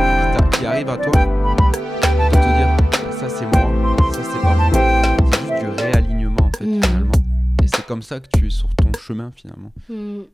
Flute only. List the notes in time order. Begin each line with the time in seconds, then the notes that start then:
Already playing: G5
0.69 E5
0.98 D5
1.14 G5
1.44 B5
1.59 B5
2.04 G5
2.18 A5
2.33 G5
3.53 G5
3.83 C6
3.98 C6
4.43 G5
4.58 A5
4.74 G5
5.49 E5
5.79 D5